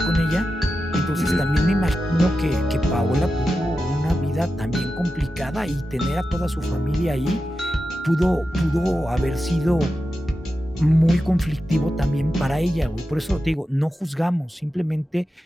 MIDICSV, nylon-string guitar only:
0, 0, Header, 1, 2, 480
1, 0, Start_track
1, 0, Tempo, 633580
1, 1190, Time_signature, 4, 2, 24, 8
1, 10257, End_track
2, 0, Start_track
2, 0, Title_t, "Nylon-string guitar"
2, 0, Program_c, 0, 24
2, 0, Note_on_c, 0, 42, 94
2, 0, Note_on_c, 0, 57, 66
2, 0, Note_on_c, 0, 64, 65
2, 225, Note_off_c, 0, 64, 0
2, 228, Note_on_c, 0, 64, 63
2, 468, Note_on_c, 0, 68, 73
2, 701, Note_off_c, 0, 64, 0
2, 704, Note_on_c, 0, 64, 68
2, 932, Note_off_c, 0, 68, 0
2, 935, Note_on_c, 0, 68, 73
2, 1174, Note_off_c, 0, 42, 0
2, 1177, Note_on_c, 0, 44, 89
2, 1232, Note_off_c, 0, 57, 0
2, 1416, Note_on_c, 0, 59, 60
2, 1655, Note_off_c, 0, 64, 0
2, 1658, Note_on_c, 0, 63, 60
2, 1892, Note_off_c, 0, 59, 0
2, 1901, Note_on_c, 0, 59, 55
2, 2135, Note_off_c, 0, 44, 0
2, 2138, Note_on_c, 0, 42, 80
2, 2161, Note_off_c, 0, 68, 0
2, 2191, Note_off_c, 0, 63, 0
2, 2192, Note_off_c, 0, 59, 0
2, 2382, Note_on_c, 0, 68, 73
2, 2627, Note_on_c, 0, 61, 60
2, 2861, Note_off_c, 0, 68, 0
2, 2864, Note_on_c, 0, 68, 74
2, 3092, Note_off_c, 0, 42, 0
2, 3102, Note_on_c, 0, 42, 74
2, 3334, Note_on_c, 0, 57, 50
2, 3357, Note_off_c, 0, 68, 0
2, 3580, Note_on_c, 0, 68, 61
2, 3807, Note_off_c, 0, 61, 0
2, 3810, Note_on_c, 0, 61, 51
2, 4047, Note_off_c, 0, 57, 0
2, 4056, Note_on_c, 0, 57, 47
2, 4286, Note_off_c, 0, 61, 0
2, 4290, Note_on_c, 0, 61, 53
2, 4529, Note_off_c, 0, 68, 0
2, 4532, Note_on_c, 0, 68, 60
2, 4766, Note_off_c, 0, 57, 0
2, 4775, Note_on_c, 0, 57, 57
2, 5017, Note_on_c, 0, 49, 77
2, 5025, Note_off_c, 0, 42, 0
2, 5070, Note_off_c, 0, 57, 0
2, 5256, Note_on_c, 0, 59, 54
2, 5278, Note_off_c, 0, 61, 0
2, 5488, Note_off_c, 0, 68, 0
2, 5491, Note_on_c, 0, 68, 62
2, 5741, Note_on_c, 0, 65, 50
2, 5976, Note_off_c, 0, 59, 0
2, 5979, Note_on_c, 0, 59, 53
2, 6211, Note_off_c, 0, 65, 0
2, 6220, Note_on_c, 0, 65, 61
2, 6452, Note_off_c, 0, 68, 0
2, 6455, Note_on_c, 0, 66, 61
2, 6579, Note_off_c, 0, 66, 0
2, 6579, Note_on_c, 0, 68, 57
2, 6689, Note_off_c, 0, 59, 0
2, 6692, Note_on_c, 0, 59, 56
2, 6927, Note_on_c, 0, 47, 69
2, 6947, Note_off_c, 0, 49, 0
2, 6994, Note_off_c, 0, 68, 0
2, 6995, Note_off_c, 0, 65, 0
2, 7166, Note_off_c, 0, 59, 0
2, 7169, Note_on_c, 0, 64, 55
2, 7413, Note_on_c, 0, 73, 64
2, 7662, Note_on_c, 0, 66, 53
2, 7902, Note_off_c, 0, 64, 0
2, 7905, Note_on_c, 0, 64, 53
2, 8133, Note_off_c, 0, 66, 0
2, 8142, Note_on_c, 0, 66, 56
2, 8374, Note_off_c, 0, 73, 0
2, 8377, Note_on_c, 0, 73, 61
2, 8619, Note_off_c, 0, 64, 0
2, 8622, Note_on_c, 0, 64, 55
2, 8861, Note_on_c, 0, 57, 78
2, 8864, Note_off_c, 0, 47, 0
2, 8918, Note_off_c, 0, 66, 0
2, 9108, Note_off_c, 0, 64, 0
2, 9111, Note_on_c, 0, 64, 54
2, 9349, Note_off_c, 0, 73, 0
2, 9352, Note_on_c, 0, 73, 57
2, 9597, Note_on_c, 0, 68, 53
2, 9831, Note_off_c, 0, 64, 0
2, 9834, Note_on_c, 0, 64, 53
2, 10068, Note_off_c, 0, 68, 0
2, 10071, Note_on_c, 0, 68, 55
2, 10257, Note_off_c, 0, 57, 0
2, 10257, Note_off_c, 0, 64, 0
2, 10257, Note_off_c, 0, 68, 0
2, 10257, Note_off_c, 0, 73, 0
2, 10257, End_track
0, 0, End_of_file